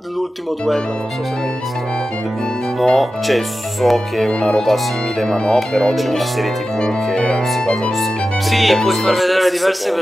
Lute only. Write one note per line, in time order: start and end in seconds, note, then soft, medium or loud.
0.59 1.06 A2 soft
0.72 0.93 C5 soft
0.85 1.05 A4 soft
0.98 1.18 C5 soft
1.11 1.58 C3 medium
1.11 1.31 A4 soft
1.23 1.44 C5 soft
1.36 1.56 E4 soft
1.49 1.69 A4 soft
1.62 2.08 B2 soft
1.62 1.82 C5 soft
1.74 1.94 E4 soft
1.87 2.07 A4 soft
1.99 2.12 C5 soft
2.12 2.59 A2 soft
2.25 2.45 B4 soft
2.38 2.58 D4 soft
2.50 2.70 B4 soft
2.63 3.10 B2 medium
2.63 2.83 D4 soft
2.76 2.96 B4 soft
2.88 3.08 D4 soft
3.01 3.21 B4 soft
3.13 3.61 A2 soft
3.13 3.34 D4 soft
3.26 3.47 B3 soft
3.39 3.59 B4 soft
3.52 3.64 D4 soft
3.64 4.11 G#2 medium
3.77 3.98 B4 soft
3.90 4.10 E4 soft
4.03 4.23 B4 soft
4.15 4.62 A2 medium
4.15 4.35 E4 soft
4.28 4.48 B4 soft
4.40 4.61 E4 soft
4.53 4.73 B4 soft
4.65 5.12 B2 soft
4.65 4.85 E4 soft
4.78 4.98 B3 soft
4.90 5.11 B4 soft
5.02 5.15 E4 soft
5.15 5.62 A2 medium
5.28 5.48 C5 soft
5.41 5.61 A4 soft
5.53 5.74 C5 soft
5.65 6.12 C3 medium
5.65 5.86 A4 soft
5.78 5.99 C5 soft
5.91 6.11 E4 soft
6.04 6.24 A4 medium
6.16 6.63 B2 medium
6.16 6.37 C5 medium
6.29 6.49 E4 soft
6.41 6.62 A4 soft
6.54 6.67 C5 medium
6.67 7.13 A2 medium
6.79 6.99 C5 medium
6.91 7.12 A4 medium
7.04 7.25 C5 medium
7.17 7.64 B2 medium
7.17 7.37 A4 medium
7.30 7.50 C5 medium
7.43 7.63 E4 soft
7.55 7.76 A4 medium
7.68 8.14 A2 medium
7.68 7.88 C5 medium
7.80 8.01 E4 medium
7.93 8.13 A4 medium
8.06 8.18 C5 medium
8.18 8.65 G2 medium
8.31 8.51 B4 medium
8.43 8.64 E4 medium
8.56 8.76 B4 medium
8.68 9.14 A2 medium
8.68 8.88 E4 medium
8.80 9.01 B4 medium
8.93 9.14 E4 medium
9.06 9.20 B4 medium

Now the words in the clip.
L'ultimo duello, non so se l'hai visto. L- no, cioè so che è una roba simile, ma no, però Bellissimo. c'è una serie TV che si basa Sì, puoi far vedere diverse cose.